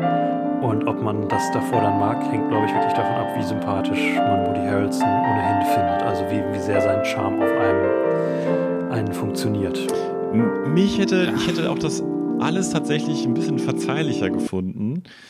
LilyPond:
<<
  \new Staff \with { instrumentName = "Grand piano" } { \time 4/4 \key g \dorian \tempo 4 = 70 <d'' f''>4. <g'' bes''>8 <f'' a''>4 <g'' bes''>16 <f'' a''>16 <d'' g''>8~ | <d'' g''>4 <d'' f''>4 <f'' a''>16 <g'' bes''>16 <f'' a''>16 <d'' f''>16 <d'' g''>8 r8 | <c'' e''>8. <bes' d''>16 <g' bes'>16 <a' c''>16 <bes' d''>8 <a' c''>4. <f' a'>8 | <g' bes'>2.~ <g' bes'>8 r8 | }
  \new Staff \with { instrumentName = "Grand piano" } { \time 4/4 \key g \dorian bes,,16 c'16 d'16 a16 g16 a16 f,16 c'16 d,16 c'16 d'16 a16 g16 a16 a,16 c'16 | f,16 c'16 d'16 a16 g16 a16 c16 c'16 c16 c'16 d'16 a16 g16 a16 c16 c'16 | a,16 c'16 e'16 a16 g16 a16 e16 c'16 f,16 a16 f'16 g16 f16 g16 c16 a16 | g,16 bes16 e'16 g16 f16 g16 d16 bes16 d16 bes16 e'16 g16 f16 g16 d16 bes16 | }
>>